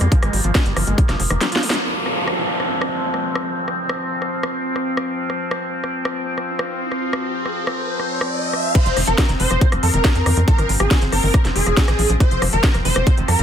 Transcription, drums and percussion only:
0.01 cross-stick soft
0.01 closed hi-hat medium
0.12 kick loud
0.12 closed hi-hat medium
0.23 cross-stick medium
0.23 closed hi-hat medium
0.33 open hi-hat loud
0.44 closed hi-hat medium
0.55 kick loud
0.55 cross-stick soft
0.55 snare loud
0.55 closed hi-hat medium
0.66 closed hi-hat medium
0.77 cross-stick medium
0.77 open hi-hat loud
0.87 closed hi-hat medium
0.98 kick loud
0.98 closed hi-hat medium
1.09 cross-stick soft
1.09 snare soft
1.09 closed hi-hat medium
1.20 open hi-hat loud
1.30 cross-stick medium
1.30 closed hi-hat medium
1.41 snare medium
1.41 closed hi-hat medium
1.52 snare medium
1.52 closed hi-hat medium
1.63 open hi-hat loud
1.70 snare loud
1.70 closed hi-hat medium
2.06 cross-stick soft
2.28 cross-stick medium
2.60 cross-stick soft
2.82 cross-stick medium
3.14 cross-stick soft
3.35 cross-stick medium
3.68 cross-stick soft
3.89 cross-stick medium
4.22 cross-stick soft
4.43 cross-stick medium
4.76 cross-stick soft
4.97 cross-stick medium
5.30 cross-stick soft
5.51 cross-stick medium
5.84 cross-stick soft
6.05 cross-stick medium
6.38 cross-stick soft
6.59 cross-stick medium
6.92 cross-stick soft
7.13 cross-stick medium
7.46 cross-stick soft
7.67 cross-stick medium
8.00 cross-stick soft
8.21 cross-stick medium
8.53 cross-stick soft
8.75 kick loud
8.75 closed hi-hat medium
8.75 crash loud
8.86 closed hi-hat medium
8.97 cross-stick soft
8.97 open hi-hat loud
9.07 closed hi-hat medium
9.18 kick loud
9.18 cross-stick medium
9.18 snare loud
9.18 closed hi-hat medium
9.29 closed hi-hat medium
9.40 open hi-hat loud
9.51 cross-stick soft
9.51 closed hi-hat medium
9.61 kick loud
9.61 closed hi-hat medium
9.72 cross-stick medium
9.72 closed hi-hat medium
9.83 open hi-hat loud
9.94 closed hi-hat medium
10.05 kick loud
10.05 cross-stick soft
10.05 snare loud
10.05 closed hi-hat medium
10.15 closed hi-hat medium
10.26 cross-stick medium
10.26 open hi-hat loud
10.37 closed hi-hat medium
10.48 kick loud
10.48 closed hi-hat medium
10.58 cross-stick soft
10.58 closed hi-hat medium
10.69 open hi-hat loud
10.80 cross-stick medium
10.80 closed hi-hat medium
10.91 kick loud
10.91 snare loud
10.91 closed hi-hat medium
11.02 closed hi-hat medium
11.12 cross-stick soft
11.12 open hi-hat loud
11.23 open hi-hat medium
11.34 kick loud
11.34 cross-stick medium
11.34 closed hi-hat medium
11.45 snare soft
11.45 closed hi-hat medium
11.56 open hi-hat loud
11.66 cross-stick soft
11.66 closed hi-hat medium
11.77 kick loud
11.77 snare loud
11.77 closed hi-hat medium
11.88 cross-stick medium
11.88 closed hi-hat medium
11.99 open hi-hat loud
12.10 closed hi-hat medium
12.20 kick loud
12.20 cross-stick soft
12.20 closed hi-hat medium
12.31 closed hi-hat medium
12.42 cross-stick medium
12.42 open hi-hat loud
12.53 closed hi-hat medium
12.64 kick loud
12.64 snare loud
12.64 closed hi-hat medium
12.74 cross-stick soft
12.74 closed hi-hat soft
12.85 open hi-hat loud
12.96 cross-stick medium
12.96 closed hi-hat medium
13.07 kick loud
13.07 closed hi-hat medium
13.18 closed hi-hat medium
13.28 cross-stick soft
13.28 open hi-hat loud
13.39 closed hi-hat medium

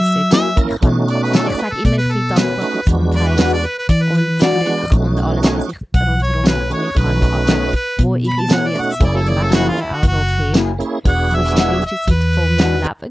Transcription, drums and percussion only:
0.06 closed hi-hat medium
0.31 snare loud
0.31 closed hi-hat medium
0.31 tambourine loud
0.57 kick loud
0.57 closed hi-hat medium
0.82 kick loud
0.82 closed hi-hat medium
1.08 closed hi-hat medium
1.33 snare loud
1.33 closed hi-hat medium
1.33 tambourine loud
1.59 closed hi-hat medium
1.85 kick medium
1.85 closed hi-hat medium
2.11 closed hi-hat medium
2.36 snare loud
2.36 closed hi-hat medium
2.36 tambourine loud
2.61 closed hi-hat medium
2.87 kick loud
2.87 closed hi-hat medium
3.12 closed hi-hat medium
3.38 snare loud
3.38 closed hi-hat medium
3.38 tambourine loud
3.63 closed hi-hat medium
3.89 kick medium
3.89 closed hi-hat medium
4.15 closed hi-hat medium
4.40 snare loud
4.40 closed hi-hat medium
4.40 tambourine loud
4.66 closed hi-hat medium
4.92 kick loud
4.92 closed hi-hat medium
5.17 closed hi-hat medium
5.43 snare loud
5.43 closed hi-hat medium
5.43 tambourine loud
5.69 closed hi-hat medium
5.94 kick medium
5.94 closed hi-hat medium
6.20 closed hi-hat soft
6.45 snare loud
6.45 closed hi-hat medium
6.45 tambourine loud
6.71 closed hi-hat medium
6.96 kick loud
6.96 closed hi-hat medium
7.22 kick medium
7.22 closed hi-hat medium
7.47 snare loud
7.47 closed hi-hat medium
7.47 tambourine loud
7.73 kick medium
7.73 closed hi-hat medium
7.99 kick medium
7.99 closed hi-hat medium
8.24 closed hi-hat medium
8.49 snare loud
8.49 closed hi-hat medium
8.49 tambourine loud
8.75 closed hi-hat medium
9.00 kick loud
9.00 closed hi-hat medium
9.26 closed hi-hat medium
9.52 snare loud
9.52 closed hi-hat medium
9.52 tambourine loud
9.77 closed hi-hat medium
10.03 kick medium
10.03 closed hi-hat medium
10.28 closed hi-hat medium
10.54 snare loud
10.54 closed hi-hat medium
10.54 tambourine loud
10.80 closed hi-hat medium
11.05 kick loud
11.05 closed hi-hat medium
11.31 closed hi-hat medium
11.56 snare loud
11.56 closed hi-hat medium
11.56 tambourine loud
11.82 closed hi-hat medium
12.08 kick medium
12.08 closed hi-hat medium
12.33 closed hi-hat medium
12.58 snare loud
12.58 closed hi-hat medium
12.58 tambourine loud
12.84 closed hi-hat medium

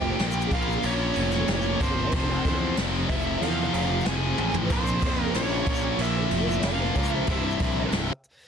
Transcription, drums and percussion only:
0.19 snare loud
0.19 crash medium
0.51 kick medium
0.51 crash medium
0.83 crash medium
1.16 crash medium
1.33 snare soft
1.48 snare loud
1.48 crash medium
1.80 kick medium
1.80 crash medium
2.12 kick loud
2.12 crash medium
2.45 kick loud
2.45 crash medium
2.77 snare loud
2.77 crash medium
3.09 kick medium
3.09 crash medium
3.42 crash medium
3.74 crash medium
4.05 snare loud
4.05 crash medium
4.38 high tom medium
4.54 floor tom medium
4.70 kick loud
4.70 splash medium
4.70 crash medium
5.02 kick loud
5.02 crash medium
5.34 snare loud
5.34 crash medium
5.66 kick medium
5.66 crash medium
5.99 crash medium
6.31 crash medium
6.48 snare soft
6.62 snare loud
6.62 crash medium
6.95 kick medium
6.95 crash medium
7.27 kick loud
7.27 crash medium
7.59 kick loud
7.59 crash medium
7.92 snare loud
7.92 crash medium

